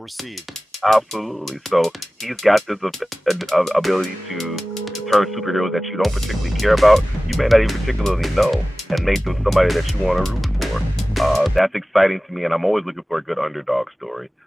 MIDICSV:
0, 0, Header, 1, 4, 480
1, 0, Start_track
1, 0, Key_signature, 5, "minor"
1, 0, Tempo, 365854
1, 256, Time_signature, 4, 2, 24, 8
1, 15200, End_track
2, 0, Start_track
2, 0, Title_t, "Ambient pad"
2, 0, Program_c, 0, 92
2, 4097, Note_on_c, 0, 56, 82
2, 4277, Note_on_c, 0, 68, 73
2, 4623, Note_on_c, 0, 70, 72
2, 5073, Note_on_c, 0, 71, 75
2, 7933, Note_off_c, 0, 71, 0
2, 7935, Note_off_c, 0, 70, 0
2, 7936, Note_off_c, 0, 56, 0
2, 7936, Note_off_c, 0, 68, 0
2, 15200, End_track
3, 0, Start_track
3, 0, Title_t, "Wobble bass"
3, 0, Program_c, 1, 39
3, 7936, Note_on_c, 1, 32, 101
3, 9123, Note_off_c, 1, 32, 0
3, 9135, Note_on_c, 1, 27, 99
3, 9603, Note_off_c, 1, 27, 0
3, 9618, Note_on_c, 1, 32, 91
3, 9841, Note_off_c, 1, 32, 0
3, 9857, Note_on_c, 1, 32, 98
3, 11043, Note_off_c, 1, 32, 0
3, 11777, Note_on_c, 1, 32, 102
3, 12964, Note_off_c, 1, 32, 0
3, 12976, Note_on_c, 1, 27, 99
3, 13443, Note_off_c, 1, 27, 0
3, 13456, Note_on_c, 1, 32, 98
3, 13680, Note_off_c, 1, 32, 0
3, 13696, Note_on_c, 1, 32, 103
3, 14883, Note_off_c, 1, 32, 0
3, 15200, End_track
4, 0, Start_track
4, 0, Title_t, "Drums"
4, 255, Note_on_c, 9, 36, 115
4, 255, Note_on_c, 9, 42, 73
4, 386, Note_off_c, 9, 36, 0
4, 387, Note_off_c, 9, 42, 0
4, 493, Note_on_c, 9, 42, 64
4, 625, Note_off_c, 9, 42, 0
4, 636, Note_on_c, 9, 36, 101
4, 734, Note_on_c, 9, 42, 80
4, 767, Note_off_c, 9, 36, 0
4, 865, Note_off_c, 9, 42, 0
4, 974, Note_on_c, 9, 42, 62
4, 1105, Note_off_c, 9, 42, 0
4, 1215, Note_on_c, 9, 42, 73
4, 1346, Note_off_c, 9, 42, 0
4, 1458, Note_on_c, 9, 42, 63
4, 1589, Note_off_c, 9, 42, 0
4, 1937, Note_on_c, 9, 42, 76
4, 2068, Note_off_c, 9, 42, 0
4, 2175, Note_on_c, 9, 36, 123
4, 2177, Note_on_c, 9, 42, 78
4, 2306, Note_off_c, 9, 36, 0
4, 2308, Note_off_c, 9, 42, 0
4, 2416, Note_on_c, 9, 42, 61
4, 2547, Note_off_c, 9, 42, 0
4, 2555, Note_on_c, 9, 36, 105
4, 2654, Note_on_c, 9, 42, 80
4, 2686, Note_off_c, 9, 36, 0
4, 2785, Note_off_c, 9, 42, 0
4, 2892, Note_on_c, 9, 42, 59
4, 3023, Note_off_c, 9, 42, 0
4, 3134, Note_on_c, 9, 42, 74
4, 3265, Note_off_c, 9, 42, 0
4, 3377, Note_on_c, 9, 42, 65
4, 3508, Note_off_c, 9, 42, 0
4, 3854, Note_on_c, 9, 36, 60
4, 3858, Note_on_c, 9, 42, 79
4, 3985, Note_off_c, 9, 36, 0
4, 3989, Note_off_c, 9, 42, 0
4, 4093, Note_on_c, 9, 36, 119
4, 4097, Note_on_c, 9, 42, 74
4, 4225, Note_off_c, 9, 36, 0
4, 4228, Note_off_c, 9, 42, 0
4, 4335, Note_on_c, 9, 42, 68
4, 4467, Note_off_c, 9, 42, 0
4, 4473, Note_on_c, 9, 36, 115
4, 4577, Note_on_c, 9, 42, 78
4, 4605, Note_off_c, 9, 36, 0
4, 4708, Note_off_c, 9, 42, 0
4, 4816, Note_on_c, 9, 42, 59
4, 4948, Note_off_c, 9, 42, 0
4, 5053, Note_on_c, 9, 38, 115
4, 5053, Note_on_c, 9, 42, 74
4, 5184, Note_off_c, 9, 38, 0
4, 5184, Note_off_c, 9, 42, 0
4, 5296, Note_on_c, 9, 42, 62
4, 5427, Note_off_c, 9, 42, 0
4, 5776, Note_on_c, 9, 42, 80
4, 5907, Note_off_c, 9, 42, 0
4, 6014, Note_on_c, 9, 42, 77
4, 6015, Note_on_c, 9, 36, 127
4, 6146, Note_off_c, 9, 36, 0
4, 6146, Note_off_c, 9, 42, 0
4, 6255, Note_on_c, 9, 42, 61
4, 6387, Note_off_c, 9, 42, 0
4, 6395, Note_on_c, 9, 36, 109
4, 6497, Note_on_c, 9, 42, 81
4, 6526, Note_off_c, 9, 36, 0
4, 6628, Note_off_c, 9, 42, 0
4, 6732, Note_on_c, 9, 42, 57
4, 6863, Note_off_c, 9, 42, 0
4, 7933, Note_on_c, 9, 45, 58
4, 7933, Note_on_c, 9, 49, 98
4, 7935, Note_on_c, 9, 36, 127
4, 8064, Note_off_c, 9, 45, 0
4, 8064, Note_off_c, 9, 49, 0
4, 8067, Note_off_c, 9, 36, 0
4, 8172, Note_on_c, 9, 42, 82
4, 8304, Note_off_c, 9, 42, 0
4, 8313, Note_on_c, 9, 45, 82
4, 8444, Note_off_c, 9, 45, 0
4, 8552, Note_on_c, 9, 45, 57
4, 8653, Note_on_c, 9, 42, 70
4, 8683, Note_off_c, 9, 45, 0
4, 8784, Note_off_c, 9, 42, 0
4, 8797, Note_on_c, 9, 45, 57
4, 8897, Note_on_c, 9, 38, 113
4, 8928, Note_off_c, 9, 45, 0
4, 9029, Note_off_c, 9, 38, 0
4, 9135, Note_on_c, 9, 36, 106
4, 9136, Note_on_c, 9, 42, 84
4, 9136, Note_on_c, 9, 45, 83
4, 9266, Note_off_c, 9, 36, 0
4, 9267, Note_off_c, 9, 42, 0
4, 9267, Note_off_c, 9, 45, 0
4, 9376, Note_on_c, 9, 45, 55
4, 9507, Note_off_c, 9, 45, 0
4, 9617, Note_on_c, 9, 42, 69
4, 9617, Note_on_c, 9, 45, 53
4, 9748, Note_off_c, 9, 42, 0
4, 9748, Note_off_c, 9, 45, 0
4, 9855, Note_on_c, 9, 36, 127
4, 9987, Note_off_c, 9, 36, 0
4, 9997, Note_on_c, 9, 45, 38
4, 10021, Note_off_c, 9, 45, 0
4, 10021, Note_on_c, 9, 45, 41
4, 10045, Note_off_c, 9, 45, 0
4, 10045, Note_on_c, 9, 45, 47
4, 10069, Note_off_c, 9, 45, 0
4, 10069, Note_on_c, 9, 45, 50
4, 10094, Note_off_c, 9, 45, 0
4, 10094, Note_on_c, 9, 38, 65
4, 10094, Note_on_c, 9, 42, 86
4, 10094, Note_on_c, 9, 45, 57
4, 10126, Note_off_c, 9, 45, 0
4, 10126, Note_on_c, 9, 45, 59
4, 10163, Note_off_c, 9, 45, 0
4, 10163, Note_on_c, 9, 45, 68
4, 10200, Note_off_c, 9, 45, 0
4, 10200, Note_on_c, 9, 45, 72
4, 10225, Note_off_c, 9, 38, 0
4, 10225, Note_off_c, 9, 42, 0
4, 10238, Note_off_c, 9, 45, 0
4, 10238, Note_on_c, 9, 45, 53
4, 10369, Note_off_c, 9, 45, 0
4, 10479, Note_on_c, 9, 45, 55
4, 10576, Note_on_c, 9, 42, 70
4, 10610, Note_off_c, 9, 45, 0
4, 10707, Note_off_c, 9, 42, 0
4, 10815, Note_on_c, 9, 38, 117
4, 10815, Note_on_c, 9, 45, 73
4, 10947, Note_off_c, 9, 38, 0
4, 10947, Note_off_c, 9, 45, 0
4, 11054, Note_on_c, 9, 42, 83
4, 11054, Note_on_c, 9, 45, 55
4, 11185, Note_off_c, 9, 42, 0
4, 11185, Note_off_c, 9, 45, 0
4, 11195, Note_on_c, 9, 36, 107
4, 11292, Note_on_c, 9, 45, 54
4, 11326, Note_off_c, 9, 36, 0
4, 11423, Note_off_c, 9, 45, 0
4, 11535, Note_on_c, 9, 42, 69
4, 11666, Note_off_c, 9, 42, 0
4, 11676, Note_on_c, 9, 45, 85
4, 11775, Note_on_c, 9, 36, 127
4, 11807, Note_off_c, 9, 45, 0
4, 11906, Note_off_c, 9, 36, 0
4, 12015, Note_on_c, 9, 42, 83
4, 12146, Note_off_c, 9, 42, 0
4, 12155, Note_on_c, 9, 45, 52
4, 12286, Note_off_c, 9, 45, 0
4, 12496, Note_on_c, 9, 42, 68
4, 12496, Note_on_c, 9, 45, 75
4, 12627, Note_off_c, 9, 42, 0
4, 12627, Note_off_c, 9, 45, 0
4, 12736, Note_on_c, 9, 38, 120
4, 12736, Note_on_c, 9, 45, 50
4, 12867, Note_off_c, 9, 38, 0
4, 12867, Note_off_c, 9, 45, 0
4, 12974, Note_on_c, 9, 42, 82
4, 12974, Note_on_c, 9, 45, 23
4, 12976, Note_on_c, 9, 36, 106
4, 13046, Note_off_c, 9, 45, 0
4, 13046, Note_on_c, 9, 45, 30
4, 13105, Note_off_c, 9, 42, 0
4, 13107, Note_off_c, 9, 36, 0
4, 13119, Note_off_c, 9, 45, 0
4, 13119, Note_on_c, 9, 45, 36
4, 13169, Note_off_c, 9, 45, 0
4, 13169, Note_on_c, 9, 45, 43
4, 13301, Note_off_c, 9, 45, 0
4, 13356, Note_on_c, 9, 45, 82
4, 13456, Note_on_c, 9, 42, 68
4, 13487, Note_off_c, 9, 45, 0
4, 13588, Note_off_c, 9, 42, 0
4, 13594, Note_on_c, 9, 45, 51
4, 13695, Note_on_c, 9, 36, 127
4, 13725, Note_off_c, 9, 45, 0
4, 13827, Note_off_c, 9, 36, 0
4, 13835, Note_on_c, 9, 45, 50
4, 13937, Note_on_c, 9, 38, 66
4, 13937, Note_on_c, 9, 42, 80
4, 13966, Note_off_c, 9, 45, 0
4, 14068, Note_off_c, 9, 38, 0
4, 14068, Note_off_c, 9, 42, 0
4, 14178, Note_on_c, 9, 45, 78
4, 14309, Note_off_c, 9, 45, 0
4, 14415, Note_on_c, 9, 42, 68
4, 14415, Note_on_c, 9, 45, 52
4, 14546, Note_off_c, 9, 42, 0
4, 14546, Note_off_c, 9, 45, 0
4, 14656, Note_on_c, 9, 38, 122
4, 14656, Note_on_c, 9, 45, 49
4, 14787, Note_off_c, 9, 38, 0
4, 14787, Note_off_c, 9, 45, 0
4, 14894, Note_on_c, 9, 42, 81
4, 15025, Note_off_c, 9, 42, 0
4, 15034, Note_on_c, 9, 45, 73
4, 15035, Note_on_c, 9, 36, 116
4, 15165, Note_off_c, 9, 45, 0
4, 15166, Note_off_c, 9, 36, 0
4, 15200, End_track
0, 0, End_of_file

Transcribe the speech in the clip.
received. Absolutely. So he's got this ability to to turn superheroes that you don't particularly care about, you may not even particularly know, and make them somebody that you want to root for. Uh, that's exciting to me, and I'm always looking for a good underdog story.